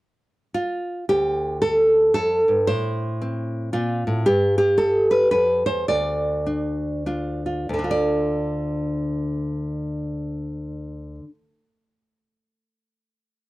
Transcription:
0.54 F4
1.09 D2 G4
1.62 A4
2.14 F2 A4
2.48 G2
2.67 A2 C5
3.21 C4
3.73 A#2 F4
4.07 A2
4.26 G2 G4
4.58 G4
4.78 A4
5.11 B4
5.31 F2 B4
5.66 E2 C5
5.88 D2 D5
6.46 D4
7.06 D4 F4
7.46 F4
7.69 D2
7.74 D3
7.79 D4
7.84 F4
7.91 D5

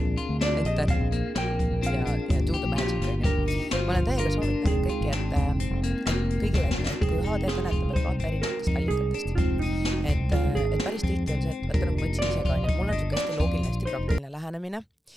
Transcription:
Already playing: A#1 C4 D4 F4 G#4
0.17 F4, closed hi-hat
0.29 D2
0.41 D4 F4 D5, snare, closed hi-hat
0.65 A#1 G4 D#5, closed hi-hat
0.88 C4 G#4 F5, kick, closed hi-hat
1.00 A#1
1.12 A#3, closed hi-hat
1.35 A#1 A#3 A#4 G5, snare, closed hi-hat
1.59 kick, closed hi-hat
1.72 A#1
1.82 C4 D4 F4 G#4 A#4, closed hi-hat
1.86 F5
2.06 A#1 D4, closed hi-hat
2.28 G1 A#3 D4 F4 G4, kick, closed hi-hat
2.54 G4, closed hi-hat
2.65 A#1
2.76 A#3 F4 G4, snare, closed hi-hat
3.00 G1, snare, closed hi-hat
3.23 D4 G4 A#4, kick, snare, closed hi-hat
3.37 G1
3.48 D#4, closed hi-hat
3.71 G1 F4 C5, snare, closed hi-hat
3.95 kick, closed hi-hat
4.07 G1
4.18 D4 F4 A#4, closed hi-hat
4.42 G1 D4, closed hi-hat
4.64 F1 G#3 C4 D#4 G#4 G5, kick, closed hi-hat
4.89 F4, closed hi-hat
5.01 G#1
5.12 D4, snare, closed hi-hat
5.36 F1, kick, closed hi-hat
5.60 C4, closed hi-hat
5.70 F1
5.83 A#3, closed hi-hat
6.06 F1 A#3, snare, closed hi-hat
6.30 closed hi-hat
6.42 F1
6.54 C4, kick, snare
6.71 snare
6.77 F1 D4
6.86 snare
7.00 F1 G#3 C4 D#4 G#4 G5, kick, closed hi-hat
7.24 D#4, closed hi-hat
7.48 F4 G#4, snare, closed hi-hat
7.71 F1 F4, kick, closed hi-hat
7.85 C2
7.93 D#4 C5, kick, closed hi-hat
8.08 C2
8.19 G#1 C4, closed hi-hat
8.42 A#4, snare, closed hi-hat
8.67 F2 D#4, kick, closed hi-hat
8.88 C2 G#4, closed hi-hat
9.14 D4, closed hi-hat
9.25 F1
9.35 G#3 C4 D#4 F4 G5, kick, closed hi-hat
9.59 D#4, closed hi-hat
9.85 snare, closed hi-hat
10.09 F1 C4, kick, closed hi-hat
10.20 C2
10.32 F4, kick, closed hi-hat
10.44 C2
10.55 G#1 D4 G#4, closed hi-hat
10.80 snare, closed hi-hat
11.03 F2 C4, kick, closed hi-hat
11.27 C2 C4, closed hi-hat
11.51 closed hi-hat
11.62 F1
11.74 F1 A#3 D4 F4 G4 A#4, kick, closed hi-hat
11.98 D#4, closed hi-hat
12.19 F4 D5, snare, closed hi-hat
12.45 F1 F4, kick, closed hi-hat
12.56 A#1
12.64 D#5
12.68 D#4, kick, closed hi-hat
12.80 A#1
12.89 G1 D4 D#5, closed hi-hat
13.13 D5, snare, closed hi-hat
13.40 F2 F4, kick, closed hi-hat
13.63 A#1, closed hi-hat
13.85 D#4 C5, closed hi-hat
13.99 F1
14.09 A#3 D4 F4 A#4, kick, closed hi-hat

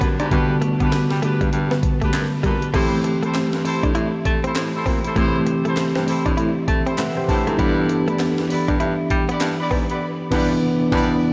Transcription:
Already playing: D3 G3 B3 F#4
0.01 F#2 B3, kick, closed hi-hat
0.20 G#2 D4 F#4 G4 B4, closed hi-hat
0.30 G2 D3 G3 B3 D4 F#4 G4 B4, kick, closed hi-hat
0.50 muted clean electric guitar stroke
0.62 A3, closed hi-hat
0.80 G2 B3 D4 F#4 G4 B4, kick, closed hi-hat
0.92 G3, muted clean electric guitar stroke, snare, clap, closed hi-hat
1.10 G3, snare
1.22 A3 D4 F#4 G4 B4, closed hi-hat
1.41 G2 G3, kick, closed hi-hat
1.53 G2, closed hi-hat
1.71 B3, snare
1.83 muted clean electric guitar stroke, kick, closed hi-hat
2.01 A3 D4 F#4 G4 B4, kick, closed hi-hat
2.13 F#2, snare, clap, closed hi-hat
2.43 A#2 G3 D4 F#4 G4 B4, kick, closed hi-hat
2.62 closed hi-hat
2.73 A2 E3 A3 C4 E4 G4 A4 C5, kick, closed hi-hat, crash
3.04 muted clean electric guitar stroke, closed hi-hat
3.22 A3 E4 G4 A4 C5, closed hi-hat
3.35 G2 C4, snare, clap, closed hi-hat
3.53 G2, snare
3.64 E4 G4 A4 C5, muted clean electric guitar stroke, open hi-hat
3.83 A2 D4, kick, closed hi-hat
3.95 A2 E4, closed hi-hat
4.25 A3, muted clean electric guitar stroke, kick, closed hi-hat
4.44 C4 E4 G4 A4 C5, closed hi-hat
4.56 A2, snare, clap, closed hi-hat
4.74 E4 G4 A4 C5
4.86 A#2 C4, kick, open hi-hat
5.04 E4 G4 A4 C5, closed hi-hat
5.16 A2 E3 A3 C4 E4 G4 A4 C5, kick, closed hi-hat
5.47 muted clean electric guitar stroke, closed hi-hat
5.65 A3 E4 G4 A4 C5, closed hi-hat
5.77 G2, snare, clap, closed hi-hat
5.95 G2 C4, snare
6.07 E4 G4 A4 C5, muted clean electric guitar stroke, open hi-hat
6.26 A2 D4, kick, closed hi-hat
6.37 A2 E4, closed hi-hat
6.68 A3 E5, muted clean electric guitar stroke, kick, closed hi-hat
6.86 C4 E4 G4 A4 C5, closed hi-hat
6.98 A3 B4 E5 F#5, snare, clap, closed hi-hat
7.17 G4 C5 G5, muted clean electric guitar stroke
7.28 A2 D4 E4 G4 A4 C5 A5, kick, open hi-hat
7.47 G#2 A3 E4 A4, closed hi-hat
7.58 G2 E3 G3 B3 D4 E4 G4 B4 D5, kick, closed hi-hat
7.89 muted clean electric guitar stroke, closed hi-hat
8.07 A3 E4 G4 B4 D5, closed hi-hat
8.19 E2 B3, snare, clap, closed hi-hat
8.38 E2, snare
8.49 E4 G4 B4 D5, muted clean electric guitar stroke, open hi-hat
8.68 G2 D4, kick, closed hi-hat
8.80 G2 E4, closed hi-hat
9.10 G3, muted clean electric guitar stroke, kick, closed hi-hat
9.29 B3 E4 G4 B4 D5, closed hi-hat
9.41 G2, snare, clap, closed hi-hat
9.59 E4 G4 B4 D5
9.71 G#2 B3, kick, open hi-hat
9.89 E4 G4 B4 D5, closed hi-hat
10.31 G2 E3 B3 D4 E4 G4 B4 D5, kick, snare, crash
10.91 G2 E3 B3 D4 E4 G4 B4 D5, kick, snare

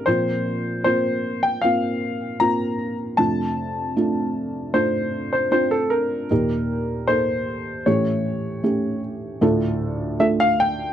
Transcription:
0.06 A#2 F3 A#3 C4 F4 C5
0.84 A#3 C4 F4 C5
1.43 G5
1.61 A#3 C4 F4 F5
2.40 A#3 C4 F4 A#5
3.17 F2 C3 A3 D4 F4 A5
3.97 A3 D4 F4
4.74 A3 D4 F4 C5
5.33 C5
5.51 C4 D4 F4 C5
5.71 A4
5.90 A#4
6.30 D#2 A#2 A#3 D#4 G4
7.08 A#3 D#4 A4 C5
7.86 A2 E3 A3 C#4 G4 C#5
8.63 A3 C#4 G4
9.41 D2 A2 A3 D4 F4 A4
10.20 A3 D4 F4 A4 E5
10.40 F5
10.60 G5

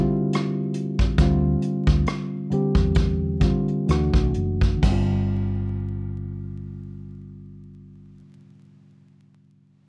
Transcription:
Already playing: D3 G3 C4 E4 F#4 G4
0.00 F4
0.33 cross-stick, closed hi-hat
0.74 closed hi-hat
0.99 kick
1.18 D2 D3 G3 C4 F4, kick, closed hi-hat
1.62 closed hi-hat
1.87 D2, kick, closed hi-hat
2.06 cross-stick, closed hi-hat
2.50 D3 G3 C4 G4, muted fretless electric bass stroke, closed hi-hat
2.75 E2, kick
2.95 kick, closed hi-hat
3.40 D3 G3 C4 F4, kick, closed hi-hat
3.68 closed hi-hat
3.87 D2 E3 A3 D4 F#4, cross-stick, closed hi-hat
4.14 C2, kick
4.34 F#1, closed hi-hat
4.61 kick, closed hi-hat
4.77 D3
4.82 G1 G3, kick, crash
4.87 C4
4.92 F4

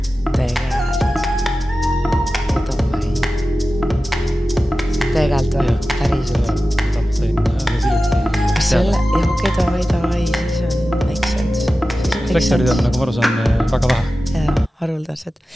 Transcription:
Already playing: F1 D#4 F4 G4 G#4
0.04 shaker
0.26 cross-stick
0.34 kick
0.48 shaker
0.56 finger snap
0.71 G#5, shaker
0.79 F5
0.93 shaker
1.00 G#5, kick
1.15 G#5, cross-stick
1.23 G#5, finger snap, shaker
1.38 shaker
1.46 finger snap
1.61 shaker
1.68 A#5
1.83 shaker
2.05 cross-stick
2.12 kick
2.27 shaker
2.35 finger snap
2.49 kick, shaker
2.56 cross-stick
2.71 shaker
2.79 kick
2.94 cross-stick
3.01 shaker
3.16 shaker
3.23 finger snap
3.38 shaker
3.60 shaker
3.83 cross-stick
3.90 kick
4.05 shaker
4.12 finger snap
4.27 shaker
4.50 shaker
4.57 kick
4.72 cross-stick
4.79 finger snap, shaker
4.93 shaker
5.01 finger snap
5.16 shaker
5.38 shaker
5.60 cross-stick
5.68 kick
5.82 shaker
5.90 finger snap
6.05 kick, shaker
6.12 cross-stick
6.27 shaker
6.34 G#1 G#3 C5, kick
6.49 cross-stick
6.57 shaker
6.71 shaker
6.79 finger snap
6.93 shaker
7.15 shaker
7.37 cross-stick
7.46 kick
7.59 shaker
7.67 finger snap
7.81 G#5, shaker
7.89 F5
8.04 shaker
8.12 G4, kick
8.26 cross-stick
8.33 G#5, finger snap, shaker
8.48 shaker
8.56 finger snap
8.71 shaker
8.92 C6, shaker
9.15 cross-stick
9.23 kick
9.38 shaker
9.46 finger snap
9.60 kick, shaker
9.68 cross-stick
9.82 shaker
9.90 A#1 G#3 C#4 A#4, kick
10.04 cross-stick
10.12 shaker
10.26 shaker
10.34 finger snap
10.48 shaker
10.71 shaker
10.93 cross-stick
11.01 kick
11.15 shaker
11.23 finger snap
11.38 shaker
11.60 shaker
11.68 kick
11.82 cross-stick
11.90 finger snap, shaker
12.04 kick, shaker
12.12 finger snap
12.27 shaker
12.49 shaker
12.71 cross-stick
12.79 kick
12.93 shaker
13.23 clap
13.45 F1 D#4 F4 G4 G#4, kick
13.60 cross-stick
13.68 shaker
13.82 shaker
13.90 finger snap
14.26 shaker
14.48 cross-stick
14.57 kick

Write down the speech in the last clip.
tegelikult. Odavai. tegelikult või? päriselt? seda ma sain alles hiljuti selle, okei okay,, davai, davai, siis on make sense siis on reflektorid on, nagu ma aru saan, väga vähe. jaa, haruldased.